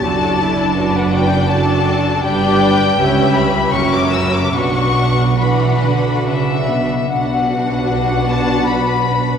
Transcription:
<<
  \new Staff \with { instrumentName = "Violin section" } { \time 3/4 \key d \major \tempo 4 = 79 a''4~ a''16 fis''16 g''8 a''4 | \key b \minor g''4. b''8 cis'''16 d'''16 e'''16 d'''16 | cis'''4 b''4 e''4 | fis''4. a''8 b''4 | }
  \new Staff \with { instrumentName = "Violin section" } { \time 3/4 \key d \major <a' d''>4 <b' d''>4 <a' d''>4 | \key b \minor <b' d''>4 <b' e''>4 <ais' e''>4 | <b' fis''>4 <b' fis''>4.~ <b' fis''>16 r16 | <b' fis''>2. | }
  \new Staff \with { instrumentName = "Viola section" } { \time 3/4 \key d \major << { fis'8 e'8 fis'4 fis'4 | \key b \minor g'4 g'4 fis'4 | fis'4 fis'4.~ fis'16 r16 | fis'2. | } \\ { d'2 d'4 | d'4 cis'4 cis'4 | d'4 d'4.~ d'16 r16 | d'2. | } >> }
  \new Staff \with { instrumentName = "Cello section" } { \clef bass \time 3/4 \key d \major fis,2. | \key b \minor g,4 cis,4 fis,4 | b,4 e8 d8 cis8 b,8 | b,2. | }
  \new Staff \with { instrumentName = "Double bass section" } { \clef bass \time 3/4 \key d \major fis,,2. | \key b \minor g,,4 cis,4 fis,,4 | b,,2~ b,,8. r16 | b,,2. | }
>>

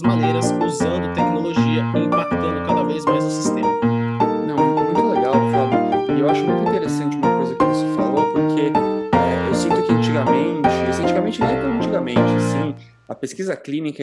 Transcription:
<<
  \new Staff \with { instrumentName = "Upright piano" } { \time 2/4 \key bes \major \tempo 4 = 79 r16 <g' g''>8 <a' a''>8. <bes' f'' bes''>8~ | <bes' f'' bes''>8. <d'' d'''>8. <bes' bes''>8 | <c'' c'''>8. <bes' bes''>8. <a' a''>8 | <bes' bes''>16 <a' a''>16 <bes' bes''>16 <g' g''>16 <bes' bes''>16 <g' g''>16 <f' f''>16 <g' g''>16 |
r16 <g' g''>8 <a' a''>8. <bes' bes''>8 | <c'' g'' c'''>8. <bes' bes''>8. <a' a''>8 | <bes' f'' bes''>8. <a' a''>8. <bes' bes''>8 | <g' ees'' g''>8 <f' f''>8 <a' f'' a''>4 |
<bes, f d' f' bes' d'' bes''>8 r4. | }
  \new Staff \with { instrumentName = "Upright piano" } { \clef bass \time 2/4 \key bes \major bes,8 <f bes d'>8 f,8 <f bes d'>8 | bes,8 <f bes d'>8 f,8 <f bes d'>8 | ees8 <g bes ees'>8 bes,8 <g bes ees'>8 | ees8 <g bes ees'>8 bes,8 <g bes ees'>8 |
d8 <f bes f'>8 d8 <f bes f'>8 | ees8 <g ees'>8 ees8 <g ees'>8 | f,8 <f bes d'>8 bes,8 <f bes d'>8 | f,8 <f c' ees'>8 c,8 <f c' ees'>8 |
r2 | }
>>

